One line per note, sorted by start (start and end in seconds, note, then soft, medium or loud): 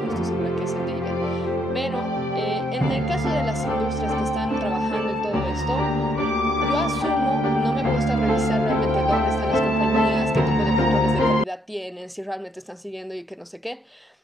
0.00 0.10 D2 medium
0.00 0.13 D3 soft
0.00 0.13 D3 medium
0.00 0.13 A#3 soft
0.00 0.14 A#3 soft
0.00 0.13 C4 soft
0.00 0.10 F4 medium
0.00 0.13 F4 soft
0.00 3.71 F4 soft
0.00 0.11 A#4 soft
0.00 0.13 A#4 soft
0.00 0.40 C5 soft
0.00 1.88 C5 medium
0.09 2.59 F2 soft
0.09 2.77 F2 soft
0.09 4.01 F3 medium
0.09 2.56 A3 soft
0.09 1.92 F4 medium
0.09 2.56 G4 soft
0.09 0.91 A4 soft
0.35 0.69 C3 soft
0.41 0.99 C5 soft
0.56 0.91 A3 soft
0.70 1.21 D5 soft
0.78 1.14 C4 soft
1.00 1.37 G4 soft
1.00 1.60 C5 soft
1.00 1.43 D5 medium
1.23 1.60 A4 soft
1.30 1.83 D5 soft
1.46 1.83 G4 soft
1.46 1.93 C5 soft
1.62 3.44 C5 soft
1.70 2.06 C4 soft
1.92 2.29 A3 soft
1.92 2.51 G4 soft
1.92 2.37 D5 soft
1.92 2.82 G5 medium
1.92 2.76 G5 medium
2.16 2.51 C3 soft
2.23 3.01 A3 soft
2.38 2.72 A3 soft
2.38 2.82 C5 soft
2.52 2.84 G4 soft
2.59 2.80 C3 soft
2.80 3.56 D2 medium
2.80 3.22 D2 medium
2.80 4.04 D3 medium
2.80 5.33 D3 medium
2.80 2.88 C4 soft
2.80 2.88 D4 medium
2.80 2.91 A4 medium
2.80 2.91 D5 medium
2.80 3.65 F5 medium
2.80 3.67 F5 medium
3.02 4.49 A3 soft
3.24 3.62 A3 soft
3.24 3.32 C4 soft
3.24 3.63 C4 soft
3.24 3.32 D4 soft
3.24 3.65 A4 soft
3.24 3.63 A4 soft
3.24 3.36 A4 soft
3.24 3.35 D5 soft
3.45 5.37 C5 soft
3.63 4.40 D2 medium
3.63 3.74 C4 medium
3.63 3.74 D4 medium
3.63 4.27 A4 soft
3.63 4.50 G5 medium
3.67 4.05 A3 soft
3.67 4.05 C4 soft
3.67 4.05 A4 soft
3.67 3.77 A4 medium
3.67 3.78 D5 medium
3.87 5.37 A5 soft
4.08 4.46 A3 soft
4.08 4.16 C4 medium
4.08 4.46 C4 soft
4.08 4.16 D4 soft
4.08 4.47 A4 soft
4.08 4.19 A4 soft
4.08 4.19 D5 medium
4.08 5.37 C6 soft
4.29 5.37 A4 soft
4.49 5.24 D2 medium
4.49 4.91 A3 soft
4.49 4.88 A3 soft
4.49 4.58 C4 medium
4.49 4.88 C4 soft
4.49 4.58 D4 medium
4.49 4.89 A4 soft
4.49 4.61 D5 soft
4.49 5.31 A5 medium
4.49 5.33 A5 medium
4.53 4.61 A4 medium
4.71 5.12 D4 soft
4.91 5.29 A3 soft
4.91 5.37 A3 soft
4.91 4.99 C4 soft
4.91 5.29 C4 soft
4.91 4.99 D4 medium
4.91 5.30 A4 soft
4.95 5.03 A4 medium
4.95 5.03 D5 medium
5.13 7.43 D4 soft
5.31 5.75 D2 medium
5.31 6.08 D2 medium
5.31 6.56 D3 medium
5.31 7.84 D3 medium
5.31 5.41 A#3 medium
5.31 5.40 D4 medium
5.31 5.42 G4 medium
5.31 5.42 D5 medium
5.31 6.19 A#5 medium
5.31 6.18 A#5 medium
5.55 7.22 A#3 soft
5.76 5.84 A#3 medium
5.76 6.15 A#3 soft
5.76 5.84 D4 soft
5.76 6.15 D4 soft
5.76 5.85 G4 soft
5.76 6.19 G4 medium
5.76 6.16 G4 soft
5.76 5.86 D5 soft
5.99 6.81 A#4 medium
6.16 6.92 D2 medium
6.16 6.26 A#3 medium
6.16 6.57 A#3 soft
6.16 6.26 D4 medium
6.16 6.57 D4 soft
6.16 6.28 G4 medium
6.16 7.02 G4 medium
6.16 6.57 G4 soft
6.16 6.27 D5 medium
6.16 6.99 D6 loud
6.16 7.02 D6 medium
6.41 7.89 G5 medium
6.60 6.68 A#3 medium
6.60 6.99 A#3 soft
6.60 6.68 D4 medium
6.60 6.99 D4 soft
6.60 6.69 G4 medium
6.60 6.99 G4 medium
6.60 6.70 D5 medium
6.60 7.89 A#5 medium
6.82 7.89 A#4 medium
7.00 7.75 D2 medium
7.00 7.76 D2 medium
7.00 7.10 A#3 medium
7.00 7.40 A#3 soft
7.00 7.11 D4 medium
7.00 7.40 D4 soft
7.00 7.89 G4 medium
7.00 7.12 G4 medium
7.00 7.12 D5 medium
7.00 7.82 G5 medium
7.00 7.85 G5 medium
7.04 7.41 G4 medium
7.23 7.63 A#3 medium
7.43 7.51 A#3 medium
7.43 7.81 A#3 soft
7.43 7.81 D4 soft
7.43 7.52 D4 medium
7.43 7.89 D4 soft
7.43 7.52 G4 medium
7.43 7.81 G4 soft
7.43 7.51 D5 medium
7.64 7.88 A#3 soft
7.82 8.59 D2 medium
7.82 8.26 D2 medium
7.82 8.60 D2 medium
7.82 10.37 D3 medium
7.82 7.92 E3 medium
7.82 7.92 C4 medium
7.82 7.93 A4 medium
7.82 7.94 C5 medium
7.82 8.39 F5 medium
7.82 8.69 F5 medium
8.06 9.73 C4 soft
8.27 8.35 C4 medium
8.27 8.66 C4 medium
8.27 9.53 F4 medium
8.27 8.35 F4 medium
8.27 8.66 F4 medium
8.27 8.35 A4 medium
8.27 8.66 A4 medium
8.27 8.36 C5 medium
8.48 10.40 A4 medium
8.68 9.43 D2 medium
8.68 8.77 C4 medium
8.68 9.07 C4 medium
8.68 8.77 E4 medium
8.68 9.07 E4 soft
8.68 8.77 A4 medium
8.68 9.08 A4 medium
8.68 9.32 C5 medium
8.68 8.78 C5 medium
8.68 9.53 G5 loud
8.68 9.53 G5 medium
8.91 11.40 F5 medium
9.10 9.19 C4 medium
9.10 9.49 C4 soft
9.10 9.18 A4 medium
9.10 9.50 A4 medium
9.10 9.18 C5 medium
9.10 9.19 E5 medium
9.10 9.50 E5 medium
9.10 10.40 A5 medium
9.33 11.19 C5 medium
9.51 10.26 D2 medium
9.51 10.27 D2 medium
9.51 9.60 C4 medium
9.51 9.91 C4 medium
9.51 10.78 F4 medium
9.51 9.61 A4 medium
9.51 9.92 A4 medium
9.51 9.61 C5 medium
9.51 9.61 E5 medium
9.51 9.91 E5 medium
9.51 10.35 A5 medium
9.51 10.37 A5 loud
9.74 10.16 C4 medium
9.93 10.40 A3 medium
9.93 10.01 C4 medium
9.93 10.33 C4 soft
9.93 10.03 A4 medium
9.93 10.34 A4 medium
9.93 10.02 C5 medium
9.93 10.01 E5 medium
9.93 10.33 E5 medium
10.17 10.57 C4 medium
10.35 11.09 D2 medium
10.35 10.77 D2 medium
10.35 11.10 D2 medium
10.35 11.44 D3 medium
10.35 10.44 C4 medium
10.35 10.44 F4 medium
10.35 10.44 A#4 medium
10.35 10.43 C5 medium
10.35 11.18 A#5 loud
10.35 11.21 A#5 medium
10.58 11.44 C4 medium
10.77 10.85 C4 medium
10.77 11.16 C4 medium
10.77 10.85 F4 medium
10.77 11.16 F4 medium
10.77 11.44 F4 medium
10.77 10.86 A#4 medium
10.77 11.16 A#4 medium
10.77 10.85 C5 medium
10.99 11.44 A#4 medium
11.18 11.44 D2 medium
11.18 11.26 C4 medium
11.18 11.44 C4 medium
11.18 11.26 F4 medium
11.18 11.44 F4 medium
11.18 11.27 A#4 medium
11.18 11.44 A#4 medium
11.18 11.27 C5 medium
11.18 11.44 C5 medium
11.18 11.44 C6 loud
11.18 11.44 C6 medium